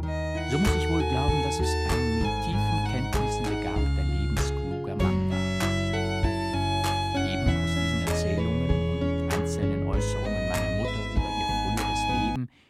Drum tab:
CC |--------|--------|x-------|--------|
CP |--x---x-|--xx--x-|--x---x-|--x---x-|
BD |--o-o-oo|--o-o-o-|o---o---|o---o---|

CC |--------|
CP |--x---x-|
BD |o---o---|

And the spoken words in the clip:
so muss ich wohl glauben, dass es ein mit tiefen Kenntnissen begabter, lebenskluger Mann war. Eben aus diesen Erzählungen und einzelnen Äußerungen meiner Mutter über ihr früheres Leben,